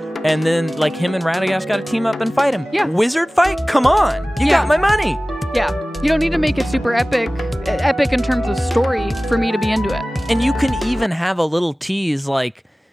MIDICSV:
0, 0, Header, 1, 6, 480
1, 0, Start_track
1, 0, Tempo, 526316
1, 1223, Time_signature, 4, 2, 24, 8
1, 10089, End_track
2, 0, Start_track
2, 0, Title_t, "Soft synth lead"
2, 0, Program_c, 0, 80
2, 3143, Note_on_c, 0, 76, 109
2, 3863, Note_on_c, 0, 80, 109
2, 3877, Note_off_c, 0, 76, 0
2, 4102, Note_on_c, 0, 81, 120
2, 4116, Note_off_c, 0, 80, 0
2, 4817, Note_off_c, 0, 81, 0
2, 4823, Note_on_c, 0, 74, 102
2, 6226, Note_off_c, 0, 74, 0
2, 6985, Note_on_c, 0, 78, 100
2, 7430, Note_off_c, 0, 78, 0
2, 7463, Note_on_c, 0, 76, 91
2, 7704, Note_on_c, 0, 78, 94
2, 7718, Note_off_c, 0, 76, 0
2, 7944, Note_on_c, 0, 79, 110
2, 7957, Note_off_c, 0, 78, 0
2, 8658, Note_off_c, 0, 79, 0
2, 8663, Note_on_c, 0, 81, 105
2, 8904, Note_on_c, 0, 83, 122
2, 8917, Note_off_c, 0, 81, 0
2, 9383, Note_on_c, 0, 81, 108
2, 9397, Note_off_c, 0, 83, 0
2, 10089, Note_off_c, 0, 81, 0
2, 10089, End_track
3, 0, Start_track
3, 0, Title_t, "Synth bell"
3, 0, Program_c, 1, 98
3, 0, Control_c, 1, 64, 127
3, 0, Note_on_c, 1, 64, 101
3, 0, Note_on_c, 1, 69, 96
3, 0, Note_on_c, 1, 71, 98
3, 23, Note_off_c, 1, 64, 0
3, 23, Note_on_c, 1, 64, 74
3, 137, Note_off_c, 1, 64, 0
3, 143, Note_off_c, 1, 71, 0
3, 143, Note_on_c, 1, 71, 76
3, 248, Note_off_c, 1, 71, 0
3, 504, Note_on_c, 1, 67, 74
3, 608, Note_off_c, 1, 67, 0
3, 623, Note_on_c, 1, 76, 75
3, 737, Note_off_c, 1, 76, 0
3, 742, Note_on_c, 1, 79, 102
3, 805, Note_off_c, 1, 79, 0
3, 863, Note_on_c, 1, 71, 76
3, 926, Note_off_c, 1, 71, 0
3, 982, Note_off_c, 1, 69, 0
3, 982, Note_on_c, 1, 69, 77
3, 995, Control_c, 1, 64, 0
3, 1097, Note_off_c, 1, 69, 0
3, 1181, Control_c, 1, 64, 127
3, 1222, Note_on_c, 1, 66, 102
3, 1327, Note_off_c, 1, 66, 0
3, 1462, Note_on_c, 1, 73, 99
3, 1568, Note_off_c, 1, 73, 0
3, 1582, Note_on_c, 1, 71, 98
3, 1687, Note_off_c, 1, 71, 0
3, 1702, Note_on_c, 1, 66, 78
3, 1816, Note_off_c, 1, 66, 0
3, 1822, Note_on_c, 1, 73, 74
3, 1927, Note_off_c, 1, 73, 0
3, 2183, Note_on_c, 1, 69, 83
3, 2288, Note_off_c, 1, 69, 0
3, 2302, Note_on_c, 1, 78, 75
3, 2417, Note_off_c, 1, 78, 0
3, 2421, Note_on_c, 1, 74, 75
3, 2536, Note_off_c, 1, 74, 0
3, 2542, Note_on_c, 1, 73, 72
3, 2656, Note_off_c, 1, 73, 0
3, 3143, Note_on_c, 1, 64, 100
3, 3154, Control_c, 1, 64, 0
3, 3248, Note_off_c, 1, 64, 0
3, 3330, Control_c, 1, 64, 127
3, 3382, Note_on_c, 1, 69, 104
3, 3487, Note_off_c, 1, 69, 0
3, 3502, Note_on_c, 1, 68, 101
3, 3608, Note_off_c, 1, 68, 0
3, 3622, Note_on_c, 1, 64, 82
3, 3736, Note_off_c, 1, 64, 0
3, 3742, Note_on_c, 1, 69, 76
3, 3847, Note_off_c, 1, 69, 0
3, 4101, Note_on_c, 1, 66, 86
3, 4207, Note_off_c, 1, 66, 0
3, 4222, Note_on_c, 1, 76, 78
3, 4336, Note_off_c, 1, 76, 0
3, 4342, Note_on_c, 1, 78, 103
3, 4405, Note_off_c, 1, 78, 0
3, 4463, Note_on_c, 1, 69, 78
3, 4526, Note_off_c, 1, 69, 0
3, 4582, Note_on_c, 1, 66, 85
3, 4696, Note_off_c, 1, 66, 0
3, 4823, Note_on_c, 1, 64, 104
3, 4928, Note_off_c, 1, 64, 0
3, 5062, Note_on_c, 1, 71, 104
3, 5076, Control_c, 1, 64, 0
3, 5168, Note_off_c, 1, 71, 0
3, 5181, Note_on_c, 1, 67, 99
3, 5243, Control_c, 1, 64, 127
3, 5287, Note_off_c, 1, 67, 0
3, 5302, Note_on_c, 1, 64, 80
3, 5416, Note_off_c, 1, 64, 0
3, 5422, Note_on_c, 1, 71, 75
3, 5527, Note_off_c, 1, 71, 0
3, 5782, Note_on_c, 1, 66, 77
3, 5887, Note_off_c, 1, 66, 0
3, 5902, Note_on_c, 1, 76, 79
3, 6017, Note_off_c, 1, 76, 0
3, 6021, Note_on_c, 1, 78, 106
3, 6085, Note_off_c, 1, 78, 0
3, 6143, Note_on_c, 1, 71, 77
3, 6206, Note_off_c, 1, 71, 0
3, 6263, Note_on_c, 1, 66, 78
3, 6377, Note_off_c, 1, 66, 0
3, 6502, Note_on_c, 1, 64, 102
3, 6608, Note_off_c, 1, 64, 0
3, 6743, Note_on_c, 1, 71, 105
3, 6848, Note_off_c, 1, 71, 0
3, 6863, Note_on_c, 1, 67, 102
3, 6968, Note_off_c, 1, 67, 0
3, 6983, Note_on_c, 1, 64, 88
3, 6996, Control_c, 1, 64, 0
3, 7097, Note_off_c, 1, 64, 0
3, 7104, Note_on_c, 1, 71, 76
3, 7159, Control_c, 1, 64, 127
3, 7209, Note_off_c, 1, 71, 0
3, 7464, Note_on_c, 1, 67, 82
3, 7569, Note_off_c, 1, 67, 0
3, 7584, Note_on_c, 1, 76, 74
3, 7697, Note_off_c, 1, 76, 0
3, 7703, Note_on_c, 1, 79, 105
3, 7766, Note_off_c, 1, 79, 0
3, 7824, Note_on_c, 1, 71, 78
3, 7886, Note_off_c, 1, 71, 0
3, 7944, Note_on_c, 1, 67, 87
3, 8057, Note_off_c, 1, 67, 0
3, 8184, Note_on_c, 1, 64, 101
3, 8289, Note_off_c, 1, 64, 0
3, 8424, Note_on_c, 1, 71, 106
3, 8529, Note_off_c, 1, 71, 0
3, 8544, Note_on_c, 1, 69, 106
3, 8648, Note_off_c, 1, 69, 0
3, 8664, Note_on_c, 1, 66, 81
3, 8675, Control_c, 1, 64, 0
3, 8778, Note_off_c, 1, 66, 0
3, 8784, Note_on_c, 1, 73, 77
3, 8841, Control_c, 1, 64, 127
3, 8889, Note_off_c, 1, 73, 0
3, 9144, Note_on_c, 1, 69, 78
3, 9248, Note_off_c, 1, 69, 0
3, 9264, Note_on_c, 1, 78, 77
3, 9378, Note_off_c, 1, 78, 0
3, 9384, Note_on_c, 1, 81, 100
3, 9446, Note_off_c, 1, 81, 0
3, 9503, Note_on_c, 1, 73, 76
3, 9566, Note_off_c, 1, 73, 0
3, 9623, Note_on_c, 1, 69, 79
3, 9737, Note_off_c, 1, 69, 0
3, 9863, Note_on_c, 1, 66, 104
3, 9968, Note_off_c, 1, 66, 0
3, 10089, End_track
4, 0, Start_track
4, 0, Title_t, "Analog synth pad"
4, 0, Program_c, 2, 89
4, 0, Note_on_c, 2, 52, 72
4, 0, Note_on_c, 2, 57, 88
4, 0, Note_on_c, 2, 60, 95
4, 0, Note_on_c, 2, 67, 91
4, 0, Note_on_c, 2, 71, 72
4, 982, Note_off_c, 2, 52, 0
4, 983, Note_off_c, 2, 60, 0
4, 983, Note_off_c, 2, 67, 0
4, 984, Note_on_c, 2, 50, 80
4, 1230, Note_on_c, 2, 66, 86
4, 1312, Note_on_c, 2, 61, 73
4, 2662, Note_off_c, 2, 61, 0
4, 2663, Note_off_c, 2, 50, 0
4, 2663, Note_off_c, 2, 66, 0
4, 2664, Note_off_c, 2, 57, 0
4, 2664, Note_off_c, 2, 71, 0
4, 3142, Note_on_c, 2, 52, 89
4, 5157, Note_on_c, 2, 55, 80
4, 5340, Note_on_c, 2, 71, 73
4, 5413, Note_on_c, 2, 62, 91
4, 6982, Note_off_c, 2, 55, 0
4, 7115, Note_on_c, 2, 57, 81
4, 7150, Note_on_c, 2, 60, 78
4, 7154, Note_on_c, 2, 67, 95
4, 7655, Note_off_c, 2, 62, 0
4, 8662, Note_off_c, 2, 52, 0
4, 8662, Note_off_c, 2, 60, 0
4, 8662, Note_off_c, 2, 67, 0
4, 8663, Note_on_c, 2, 50, 83
4, 8833, Note_on_c, 2, 61, 78
4, 9138, Note_on_c, 2, 66, 75
4, 10089, Note_off_c, 2, 50, 0
4, 10089, Note_off_c, 2, 57, 0
4, 10089, Note_off_c, 2, 61, 0
4, 10089, Note_off_c, 2, 66, 0
4, 10089, Note_off_c, 2, 71, 0
4, 10089, End_track
5, 0, Start_track
5, 0, Title_t, "Sub bass"
5, 0, Program_c, 3, 38
5, 3142, Note_on_c, 3, 30, 100
5, 3223, Note_off_c, 3, 30, 0
5, 3263, Note_on_c, 3, 37, 92
5, 3343, Note_off_c, 3, 37, 0
5, 3503, Note_on_c, 3, 30, 94
5, 3862, Note_on_c, 3, 33, 94
5, 3876, Note_off_c, 3, 30, 0
5, 3943, Note_off_c, 3, 33, 0
5, 3983, Note_on_c, 3, 37, 104
5, 4279, Note_off_c, 3, 37, 0
5, 4342, Note_on_c, 3, 30, 81
5, 4879, Note_off_c, 3, 30, 0
5, 5062, Note_on_c, 3, 28, 99
5, 5142, Note_off_c, 3, 28, 0
5, 5182, Note_on_c, 3, 35, 93
5, 5263, Note_off_c, 3, 35, 0
5, 5422, Note_on_c, 3, 28, 92
5, 5783, Note_on_c, 3, 31, 94
5, 5797, Note_off_c, 3, 28, 0
5, 5863, Note_off_c, 3, 31, 0
5, 5903, Note_on_c, 3, 35, 108
5, 6199, Note_off_c, 3, 35, 0
5, 6623, Note_on_c, 3, 35, 85
5, 6863, Note_on_c, 3, 26, 88
5, 6877, Note_off_c, 3, 35, 0
5, 6943, Note_off_c, 3, 26, 0
5, 6984, Note_on_c, 3, 33, 100
5, 7064, Note_off_c, 3, 33, 0
5, 7103, Note_on_c, 3, 40, 90
5, 7183, Note_off_c, 3, 40, 0
5, 7343, Note_on_c, 3, 33, 92
5, 7703, Note_on_c, 3, 36, 92
5, 7717, Note_off_c, 3, 33, 0
5, 7783, Note_off_c, 3, 36, 0
5, 7822, Note_on_c, 3, 40, 106
5, 8119, Note_off_c, 3, 40, 0
5, 8183, Note_on_c, 3, 33, 81
5, 8599, Note_off_c, 3, 33, 0
5, 8903, Note_on_c, 3, 35, 98
5, 8983, Note_off_c, 3, 35, 0
5, 9023, Note_on_c, 3, 30, 90
5, 9103, Note_off_c, 3, 30, 0
5, 9263, Note_on_c, 3, 35, 91
5, 9623, Note_on_c, 3, 38, 98
5, 9636, Note_off_c, 3, 35, 0
5, 9703, Note_off_c, 3, 38, 0
5, 9743, Note_on_c, 3, 30, 109
5, 10039, Note_off_c, 3, 30, 0
5, 10089, End_track
6, 0, Start_track
6, 0, Title_t, "Drums"
6, 143, Note_on_c, 9, 60, 78
6, 234, Note_off_c, 9, 60, 0
6, 262, Note_on_c, 9, 38, 106
6, 262, Note_on_c, 9, 42, 73
6, 353, Note_off_c, 9, 38, 0
6, 353, Note_off_c, 9, 42, 0
6, 383, Note_on_c, 9, 42, 49
6, 383, Note_on_c, 9, 60, 51
6, 475, Note_off_c, 9, 42, 0
6, 475, Note_off_c, 9, 60, 0
6, 622, Note_on_c, 9, 42, 33
6, 663, Note_off_c, 9, 42, 0
6, 663, Note_on_c, 9, 42, 28
6, 703, Note_off_c, 9, 42, 0
6, 703, Note_on_c, 9, 42, 23
6, 743, Note_off_c, 9, 42, 0
6, 743, Note_on_c, 9, 42, 73
6, 743, Note_on_c, 9, 60, 75
6, 783, Note_off_c, 9, 42, 0
6, 783, Note_on_c, 9, 42, 15
6, 822, Note_off_c, 9, 42, 0
6, 822, Note_on_c, 9, 42, 12
6, 834, Note_off_c, 9, 60, 0
6, 913, Note_off_c, 9, 42, 0
6, 982, Note_on_c, 9, 60, 53
6, 1074, Note_off_c, 9, 60, 0
6, 1102, Note_on_c, 9, 42, 36
6, 1193, Note_off_c, 9, 42, 0
6, 1222, Note_on_c, 9, 42, 78
6, 1313, Note_off_c, 9, 42, 0
6, 1342, Note_on_c, 9, 42, 52
6, 1342, Note_on_c, 9, 60, 78
6, 1434, Note_off_c, 9, 42, 0
6, 1434, Note_off_c, 9, 60, 0
6, 1582, Note_on_c, 9, 42, 37
6, 1582, Note_on_c, 9, 60, 53
6, 1673, Note_off_c, 9, 42, 0
6, 1673, Note_off_c, 9, 60, 0
6, 1701, Note_on_c, 9, 42, 79
6, 1792, Note_off_c, 9, 42, 0
6, 1942, Note_on_c, 9, 60, 82
6, 2033, Note_off_c, 9, 60, 0
6, 2062, Note_on_c, 9, 42, 37
6, 2153, Note_off_c, 9, 42, 0
6, 2181, Note_on_c, 9, 38, 110
6, 2181, Note_on_c, 9, 42, 77
6, 2181, Note_on_c, 9, 60, 53
6, 2273, Note_off_c, 9, 38, 0
6, 2273, Note_off_c, 9, 42, 0
6, 2273, Note_off_c, 9, 60, 0
6, 2302, Note_on_c, 9, 42, 51
6, 2393, Note_off_c, 9, 42, 0
6, 2542, Note_on_c, 9, 42, 37
6, 2542, Note_on_c, 9, 60, 80
6, 2634, Note_off_c, 9, 42, 0
6, 2634, Note_off_c, 9, 60, 0
6, 3143, Note_on_c, 9, 42, 68
6, 3234, Note_off_c, 9, 42, 0
6, 3263, Note_on_c, 9, 42, 38
6, 3354, Note_off_c, 9, 42, 0
6, 3503, Note_on_c, 9, 36, 122
6, 3503, Note_on_c, 9, 42, 56
6, 3503, Note_on_c, 9, 82, 59
6, 3594, Note_off_c, 9, 36, 0
6, 3594, Note_off_c, 9, 42, 0
6, 3594, Note_off_c, 9, 82, 0
6, 3622, Note_on_c, 9, 42, 69
6, 3713, Note_off_c, 9, 42, 0
6, 3743, Note_on_c, 9, 42, 39
6, 3835, Note_off_c, 9, 42, 0
6, 3983, Note_on_c, 9, 36, 106
6, 3983, Note_on_c, 9, 42, 57
6, 4074, Note_off_c, 9, 36, 0
6, 4074, Note_off_c, 9, 42, 0
6, 4102, Note_on_c, 9, 38, 118
6, 4102, Note_on_c, 9, 42, 68
6, 4194, Note_off_c, 9, 38, 0
6, 4194, Note_off_c, 9, 42, 0
6, 4221, Note_on_c, 9, 60, 83
6, 4312, Note_off_c, 9, 60, 0
6, 4462, Note_on_c, 9, 42, 56
6, 4463, Note_on_c, 9, 36, 118
6, 4553, Note_off_c, 9, 42, 0
6, 4554, Note_off_c, 9, 36, 0
6, 4582, Note_on_c, 9, 42, 68
6, 4673, Note_off_c, 9, 42, 0
6, 4942, Note_on_c, 9, 82, 79
6, 4943, Note_on_c, 9, 36, 126
6, 5033, Note_off_c, 9, 82, 0
6, 5034, Note_off_c, 9, 36, 0
6, 5061, Note_on_c, 9, 42, 69
6, 5153, Note_off_c, 9, 42, 0
6, 5183, Note_on_c, 9, 42, 39
6, 5274, Note_off_c, 9, 42, 0
6, 5423, Note_on_c, 9, 42, 57
6, 5514, Note_off_c, 9, 42, 0
6, 5543, Note_on_c, 9, 42, 71
6, 5634, Note_off_c, 9, 42, 0
6, 5662, Note_on_c, 9, 42, 39
6, 5753, Note_off_c, 9, 42, 0
6, 5782, Note_on_c, 9, 60, 39
6, 5873, Note_off_c, 9, 60, 0
6, 5902, Note_on_c, 9, 42, 56
6, 5903, Note_on_c, 9, 36, 124
6, 5993, Note_off_c, 9, 42, 0
6, 5994, Note_off_c, 9, 36, 0
6, 6021, Note_on_c, 9, 38, 124
6, 6021, Note_on_c, 9, 42, 68
6, 6113, Note_off_c, 9, 38, 0
6, 6113, Note_off_c, 9, 42, 0
6, 6141, Note_on_c, 9, 60, 77
6, 6233, Note_off_c, 9, 60, 0
6, 6382, Note_on_c, 9, 42, 57
6, 6382, Note_on_c, 9, 82, 78
6, 6383, Note_on_c, 9, 36, 121
6, 6473, Note_off_c, 9, 42, 0
6, 6473, Note_off_c, 9, 82, 0
6, 6474, Note_off_c, 9, 36, 0
6, 6502, Note_on_c, 9, 42, 69
6, 6593, Note_off_c, 9, 42, 0
6, 6622, Note_on_c, 9, 60, 62
6, 6713, Note_off_c, 9, 60, 0
6, 6743, Note_on_c, 9, 60, 61
6, 6834, Note_off_c, 9, 60, 0
6, 6863, Note_on_c, 9, 36, 112
6, 6863, Note_on_c, 9, 42, 58
6, 6863, Note_on_c, 9, 82, 78
6, 6954, Note_off_c, 9, 36, 0
6, 6954, Note_off_c, 9, 42, 0
6, 6954, Note_off_c, 9, 82, 0
6, 6983, Note_on_c, 9, 42, 69
6, 7074, Note_off_c, 9, 42, 0
6, 7103, Note_on_c, 9, 42, 37
6, 7195, Note_off_c, 9, 42, 0
6, 7343, Note_on_c, 9, 36, 127
6, 7343, Note_on_c, 9, 42, 54
6, 7343, Note_on_c, 9, 82, 61
6, 7434, Note_off_c, 9, 36, 0
6, 7435, Note_off_c, 9, 42, 0
6, 7435, Note_off_c, 9, 82, 0
6, 7463, Note_on_c, 9, 42, 68
6, 7555, Note_off_c, 9, 42, 0
6, 7583, Note_on_c, 9, 42, 39
6, 7674, Note_off_c, 9, 42, 0
6, 7823, Note_on_c, 9, 36, 126
6, 7823, Note_on_c, 9, 42, 54
6, 7914, Note_off_c, 9, 36, 0
6, 7914, Note_off_c, 9, 42, 0
6, 7943, Note_on_c, 9, 38, 126
6, 7943, Note_on_c, 9, 42, 67
6, 8034, Note_off_c, 9, 38, 0
6, 8034, Note_off_c, 9, 42, 0
6, 8062, Note_on_c, 9, 60, 77
6, 8154, Note_off_c, 9, 60, 0
6, 8303, Note_on_c, 9, 36, 108
6, 8303, Note_on_c, 9, 42, 53
6, 8343, Note_off_c, 9, 42, 0
6, 8343, Note_on_c, 9, 42, 45
6, 8363, Note_off_c, 9, 42, 0
6, 8363, Note_on_c, 9, 42, 68
6, 8383, Note_off_c, 9, 42, 0
6, 8383, Note_on_c, 9, 42, 37
6, 8394, Note_off_c, 9, 36, 0
6, 8423, Note_off_c, 9, 42, 0
6, 8423, Note_on_c, 9, 42, 28
6, 8463, Note_off_c, 9, 42, 0
6, 8463, Note_on_c, 9, 42, 23
6, 8504, Note_off_c, 9, 42, 0
6, 8504, Note_on_c, 9, 42, 19
6, 8595, Note_off_c, 9, 42, 0
6, 8783, Note_on_c, 9, 36, 127
6, 8783, Note_on_c, 9, 42, 58
6, 8783, Note_on_c, 9, 82, 80
6, 8874, Note_off_c, 9, 36, 0
6, 8874, Note_off_c, 9, 42, 0
6, 8874, Note_off_c, 9, 82, 0
6, 8903, Note_on_c, 9, 42, 64
6, 8994, Note_off_c, 9, 42, 0
6, 9023, Note_on_c, 9, 42, 35
6, 9114, Note_off_c, 9, 42, 0
6, 9263, Note_on_c, 9, 36, 127
6, 9263, Note_on_c, 9, 42, 51
6, 9293, Note_off_c, 9, 42, 0
6, 9293, Note_on_c, 9, 42, 41
6, 9323, Note_off_c, 9, 42, 0
6, 9323, Note_on_c, 9, 42, 34
6, 9353, Note_off_c, 9, 42, 0
6, 9353, Note_on_c, 9, 42, 28
6, 9354, Note_off_c, 9, 36, 0
6, 9383, Note_off_c, 9, 42, 0
6, 9383, Note_on_c, 9, 42, 67
6, 9412, Note_off_c, 9, 42, 0
6, 9412, Note_on_c, 9, 42, 18
6, 9443, Note_off_c, 9, 42, 0
6, 9443, Note_on_c, 9, 42, 16
6, 9472, Note_off_c, 9, 42, 0
6, 9472, Note_on_c, 9, 42, 13
6, 9503, Note_off_c, 9, 42, 0
6, 9503, Note_on_c, 9, 42, 36
6, 9594, Note_off_c, 9, 42, 0
6, 9623, Note_on_c, 9, 60, 35
6, 9715, Note_off_c, 9, 60, 0
6, 9742, Note_on_c, 9, 42, 53
6, 9743, Note_on_c, 9, 36, 113
6, 9833, Note_off_c, 9, 42, 0
6, 9834, Note_off_c, 9, 36, 0
6, 9863, Note_on_c, 9, 38, 123
6, 9863, Note_on_c, 9, 42, 68
6, 9954, Note_off_c, 9, 38, 0
6, 9954, Note_off_c, 9, 42, 0
6, 9983, Note_on_c, 9, 60, 35
6, 10006, Note_off_c, 9, 60, 0
6, 10006, Note_on_c, 9, 60, 41
6, 10030, Note_off_c, 9, 60, 0
6, 10030, Note_on_c, 9, 60, 49
6, 10055, Note_off_c, 9, 60, 0
6, 10055, Note_on_c, 9, 60, 56
6, 10089, Note_off_c, 9, 60, 0
6, 10089, End_track
0, 0, End_of_file